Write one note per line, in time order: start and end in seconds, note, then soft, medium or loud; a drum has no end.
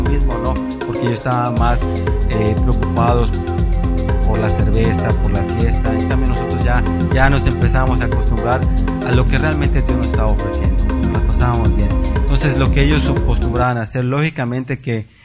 0.00 0.14 C#2 loud
0.00 1.53 C#3 medium
0.00 1.53 G#3 medium
0.00 1.53 D#4 medium
0.06 0.19 G#4 medium
0.06 kick loud
0.06 cross-stick loud
0.06 closed hi-hat medium
0.06 shaker medium
0.19 0.28 G#1 medium
0.19 closed hi-hat soft
0.19 shaker medium
0.31 0.46 D#4 medium
0.31 0.46 F4 medium
0.31 0.43 A#4 medium
0.31 0.46 C5 loud
0.31 open hi-hat loud
0.31 shaker medium
0.45 0.56 C#2 loud
0.45 closed hi-hat soft
0.45 shaker medium
0.56 0.68 C4 medium
0.56 closed hi-hat medium
0.56 shaker medium
0.70 closed hi-hat soft
0.70 shaker medium
0.81 0.94 F4 loud
0.81 cross-stick medium
0.81 open hi-hat loud
0.81 shaker medium
0.95 1.08 D#4 medium
0.95 1.08 F4 medium
0.95 1.01 C5 medium
0.95 1.08 C#5 medium
0.95 closed hi-hat soft
0.95 shaker medium
1.06 cross-stick loud
1.06 closed hi-hat medium
1.06 shaker medium
1.20 closed hi-hat soft
1.20 shaker medium
1.31 1.45 D#4 medium
1.31 open hi-hat medium
1.31 shaker medium
1.45 1.56 D#5 medium
1.45 closed hi-hat soft
1.45 shaker medium
1.56 9.59 F3 medium
1.56 9.59 C4 medium
1.56 1.69 F4 medium
1.56 9.59 G4 medium
1.56 kick loud
1.56 closed hi-hat medium
1.56 crash medium
1.56 low conga loud
1.56 shaker medium
1.70 1.77 C5 medium
1.70 closed hi-hat soft
1.70 shaker medium
1.82 2.15 F2 medium
1.82 1.94 C4 loud
1.82 1.97 F4 medium
1.82 1.97 G#4 medium
1.82 1.97 C5 medium
1.82 open hi-hat loud
1.82 shaker medium
1.96 2.06 C5 medium
1.96 high conga medium
1.96 shaker medium
2.07 2.20 G#4 medium
2.07 kick loud
2.07 cross-stick loud
2.07 closed hi-hat medium
2.07 shaker medium
2.21 2.30 D#2 medium
2.21 closed hi-hat soft
2.21 high conga medium
2.21 shaker medium
2.32 2.48 F4 loud
2.32 2.48 G#4 medium
2.32 2.45 A#4 medium
2.32 2.47 C5 loud
2.32 open hi-hat medium
2.32 shaker medium
2.46 2.64 F2 loud
2.46 closed hi-hat soft
2.46 shaker loud
2.57 2.70 C4 medium
2.57 kick loud
2.57 closed hi-hat medium
2.57 shaker medium
2.71 3.03 F2 loud
2.71 closed hi-hat soft
2.71 high conga loud
2.71 shaker medium
2.83 2.95 C4 loud
2.83 cross-stick medium
2.83 open hi-hat loud
2.83 shaker medium
2.96 3.07 F4 medium
2.96 closed hi-hat soft
2.96 high conga medium
2.96 low conga loud
2.96 shaker medium
3.08 3.41 F2 loud
3.08 kick loud
3.08 cross-stick loud
3.08 closed hi-hat medium
3.08 shaker medium
3.22 closed hi-hat soft
3.22 high conga loud
3.22 shaker medium
3.33 3.46 F4 medium
3.33 open hi-hat medium
3.33 high conga medium
3.33 shaker medium
3.47 3.79 F2 medium
3.47 3.57 F4 medium
3.47 shaker medium
3.58 3.71 F4 medium
3.58 kick loud
3.58 closed hi-hat medium
3.58 low conga loud
3.58 shaker medium
3.72 3.79 C5 medium
3.72 closed hi-hat soft
3.72 shaker medium
3.83 4.17 F2 loud
3.83 3.96 C4 loud
3.83 3.99 F4 medium
3.83 3.99 G#4 medium
3.83 3.99 C5 medium
3.83 kick medium
3.83 open hi-hat medium
3.83 shaker medium
3.97 4.08 C5 medium
3.97 open hi-hat medium
3.97 high conga medium
3.97 shaker loud
4.09 4.22 G#4 medium
4.09 kick loud
4.09 cross-stick loud
4.09 closed hi-hat medium
4.09 shaker medium
4.22 4.31 D#2 medium
4.22 closed hi-hat soft
4.22 high conga medium
4.22 shaker medium
4.34 4.49 F4 medium
4.34 4.49 G#4 medium
4.34 4.47 A#4 medium
4.34 4.49 C5 loud
4.34 open hi-hat loud
4.34 shaker medium
4.48 4.66 F2 loud
4.48 closed hi-hat soft
4.48 shaker loud
4.59 4.72 C4 medium
4.59 kick loud
4.59 closed hi-hat medium
4.59 low conga loud
4.59 shaker medium
4.72 5.05 F2 medium
4.72 closed hi-hat soft
4.72 high conga loud
4.72 shaker loud
4.84 4.97 C4 loud
4.84 cross-stick medium
4.84 open hi-hat medium
4.84 low conga loud
4.84 shaker medium
4.98 5.09 F4 medium
4.98 5.11 F4 medium
4.98 5.11 G#4 medium
4.98 5.11 D#5 loud
4.98 closed hi-hat soft
4.98 shaker medium
5.10 5.43 F2 loud
5.10 kick loud
5.10 cross-stick loud
5.10 closed hi-hat medium
5.10 shaker medium
5.23 closed hi-hat soft
5.23 high conga loud
5.23 shaker medium
5.34 5.47 F4 medium
5.34 open hi-hat medium
5.34 high conga medium
5.34 shaker loud
5.49 5.81 F2 medium
5.49 5.59 F4 medium
5.49 closed hi-hat soft
5.49 shaker medium
5.60 5.73 F4 medium
5.60 kick loud
5.60 closed hi-hat medium
5.60 low conga loud
5.60 shaker loud
5.74 5.80 C5 medium
5.74 closed hi-hat soft
5.74 shaker medium
5.85 6.19 F2 loud
5.85 5.98 C4 loud
5.85 6.01 F4 medium
5.85 6.01 G#4 medium
5.85 6.01 C5 loud
5.85 open hi-hat medium
5.85 shaker medium
5.99 6.10 C5 medium
5.99 high conga medium
5.99 shaker medium
6.11 6.24 G#4 medium
6.11 kick loud
6.11 cross-stick loud
6.11 closed hi-hat medium
6.11 shaker medium
6.24 6.33 D#2 medium
6.24 closed hi-hat soft
6.24 high conga medium
6.24 shaker medium
6.36 6.51 F4 medium
6.36 6.51 G#4 medium
6.36 6.48 A#4 medium
6.36 6.51 C5 loud
6.36 open hi-hat medium
6.36 shaker medium
6.50 6.68 F2 loud
6.50 closed hi-hat soft
6.50 shaker loud
6.61 6.73 C4 medium
6.61 kick loud
6.61 closed hi-hat medium
6.61 shaker medium
6.75 7.07 F2 medium
6.75 closed hi-hat soft
6.75 high conga loud
6.75 shaker loud
6.86 6.99 C4 loud
6.86 cross-stick medium
6.86 open hi-hat medium
6.86 shaker medium
7.00 7.11 F4 medium
7.00 closed hi-hat soft
7.00 high conga loud
7.00 low conga loud
7.00 shaker medium
7.11 7.45 F2 loud
7.11 kick loud
7.11 cross-stick loud
7.11 closed hi-hat medium
7.11 shaker loud
7.25 closed hi-hat soft
7.25 high conga loud
7.25 shaker medium
7.37 7.49 F4 medium
7.37 open hi-hat medium
7.37 high conga medium
7.37 shaker loud
7.50 7.82 F2 medium
7.50 7.61 F4 medium
7.50 shaker medium
7.62 7.74 F4 medium
7.62 kick loud
7.62 closed hi-hat medium
7.62 low conga loud
7.62 shaker loud
7.76 7.82 C5 medium
7.76 closed hi-hat soft
7.76 shaker medium
7.87 8.21 F2 loud
7.87 8.00 C4 loud
7.87 8.02 F4 medium
7.87 8.02 G#4 medium
7.87 8.02 C5 medium
7.87 kick medium
7.87 open hi-hat medium
7.87 shaker medium
8.01 8.12 C5 medium
8.01 open hi-hat medium
8.01 high conga medium
8.01 shaker loud
8.12 8.25 G#4 medium
8.12 kick loud
8.12 cross-stick loud
8.12 closed hi-hat medium
8.12 shaker medium
8.26 8.35 D#2 medium
8.26 closed hi-hat soft
8.26 high conga medium
8.26 shaker medium
8.37 8.53 F4 medium
8.37 8.53 G#4 medium
8.37 8.50 A#4 medium
8.37 8.53 C5 loud
8.37 open hi-hat medium
8.37 shaker medium
8.51 8.70 F2 loud
8.51 closed hi-hat soft
8.51 shaker loud
8.62 8.75 C4 medium
8.62 kick loud
8.62 closed hi-hat medium
8.62 low conga medium
8.62 shaker medium
8.76 8.85 F2 loud
8.76 closed hi-hat soft
8.76 high conga loud
8.76 shaker loud
8.88 9.00 C4 loud
8.88 cross-stick medium
8.88 open hi-hat medium
8.88 low conga loud
8.88 shaker medium
9.01 9.12 F4 medium
9.01 9.15 F4 medium
9.01 9.15 G#4 medium
9.01 9.15 D#5 medium
9.01 closed hi-hat soft
9.01 shaker medium
9.13 9.54 F2 medium
9.13 kick loud
9.13 cross-stick loud
9.13 closed hi-hat medium
9.13 shaker medium
9.27 closed hi-hat soft
9.27 high conga loud
9.27 shaker medium
9.38 9.51 F4 medium
9.38 open hi-hat medium
9.38 high conga medium
9.38 shaker medium
9.52 9.84 C#2 medium
9.52 9.62 F4 medium
9.52 closed hi-hat soft
9.52 shaker medium
9.63 13.63 C#3 medium
9.63 13.63 G#3 medium
9.63 13.63 D#4 medium
9.63 9.76 F4 medium
9.63 kick loud
9.63 closed hi-hat medium
9.63 low conga loud
9.63 shaker loud
9.77 9.83 C5 medium
9.77 closed hi-hat soft
9.77 shaker medium
9.89 10.22 C#2 loud
9.89 10.01 C4 loud
9.89 10.04 D#4 medium
9.89 10.04 F4 medium
9.89 10.04 C5 loud
9.89 open hi-hat medium
9.89 shaker medium
10.02 10.13 C5 medium
10.02 high conga medium
10.02 shaker medium
10.14 10.27 G#4 medium
10.14 kick loud
10.14 cross-stick loud
10.14 closed hi-hat medium
10.14 shaker medium
10.28 10.36 G#1 loud
10.28 closed hi-hat soft
10.28 high conga medium
10.28 shaker medium
10.39 10.54 D#4 loud
10.39 10.54 F4 medium
10.39 10.52 A#4 medium
10.39 10.54 C5 loud
10.39 open hi-hat medium
10.39 shaker medium
10.53 10.71 C#2 loud
10.53 closed hi-hat soft
10.53 shaker loud
10.64 10.77 C4 medium
10.64 kick loud
10.64 closed hi-hat medium
10.64 shaker medium
10.78 11.10 C#2 medium
10.78 closed hi-hat soft
10.78 high conga loud
10.78 shaker medium
10.89 11.02 C4 loud
10.89 cross-stick medium
10.89 open hi-hat medium
10.89 shaker medium
11.03 11.14 F4 medium
11.03 closed hi-hat soft
11.03 high conga medium
11.03 low conga loud
11.03 shaker medium
11.15 11.48 C#2 loud
11.15 kick loud
11.15 cross-stick loud
11.15 closed hi-hat medium
11.15 shaker medium
11.29 closed hi-hat soft
11.29 high conga loud
11.29 shaker medium
11.40 11.52 F4 medium
11.40 open hi-hat medium
11.40 high conga medium
11.40 shaker medium
11.54 11.86 C#2 medium
11.54 11.64 F4 medium
11.54 shaker medium
11.65 11.78 F4 medium
11.65 kick loud
11.65 closed hi-hat medium
11.65 low conga medium
11.65 shaker medium
11.79 11.85 C5 medium
11.79 closed hi-hat soft
11.79 shaker medium
11.90 12.24 C#2 loud
11.90 12.03 C4 loud
11.90 12.06 D#4 medium
11.90 12.06 F4 medium
11.90 12.06 C5 medium
11.90 kick medium
11.90 open hi-hat medium
11.90 shaker medium
12.04 12.15 C5 medium
12.04 open hi-hat medium
12.04 high conga medium
12.04 shaker medium
12.16 12.29 G#4 medium
12.16 kick loud
12.16 cross-stick loud
12.16 closed hi-hat medium
12.16 shaker medium
12.29 12.38 G#1 medium
12.29 closed hi-hat soft
12.29 high conga medium
12.29 shaker medium
12.41 12.56 D#4 medium
12.41 12.56 F4 medium
12.41 12.53 A#4 medium
12.41 12.56 C5 loud
12.41 open hi-hat medium
12.41 shaker medium
12.55 12.73 C#2 loud
12.55 closed hi-hat soft
12.55 shaker medium
12.66 12.79 C4 medium
12.66 kick loud
12.66 closed hi-hat medium
12.66 low conga medium
12.66 shaker medium
12.80 13.12 C#2 loud
12.80 closed hi-hat soft
12.80 high conga loud
12.80 shaker medium
12.91 13.04 C4 loud
12.91 cross-stick medium
12.91 open hi-hat medium
12.91 low conga loud
12.91 shaker medium
13.05 13.18 D#4 medium
13.05 13.18 F4 medium
13.05 13.16 F4 medium
13.05 13.18 C#5 medium
13.05 closed hi-hat soft
13.05 shaker medium
13.16 13.50 C#2 loud
13.16 kick loud
13.16 cross-stick loud
13.16 closed hi-hat medium
13.16 shaker medium
13.30 closed hi-hat soft
13.30 high conga loud
13.30 shaker medium
13.42 13.54 F4 medium
13.42 open hi-hat medium
13.42 high conga medium
13.42 shaker medium
13.56 13.63 C#2 medium
13.56 13.63 F4 medium
13.56 closed hi-hat soft
13.56 shaker medium